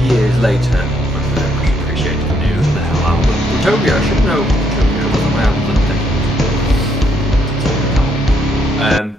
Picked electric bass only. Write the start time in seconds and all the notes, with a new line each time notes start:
Already playing: B1
0.73 C#1
1.66 D1
2.46 G#1
2.62 D1
2.78 E1
3.24 C#1
3.88 E1
4.50 G#1
5.12 A#1
5.76 G#1
6.07 E1
6.38 E1
7.02 G#1
7.65 B1
8.28 C#1
8.90 E1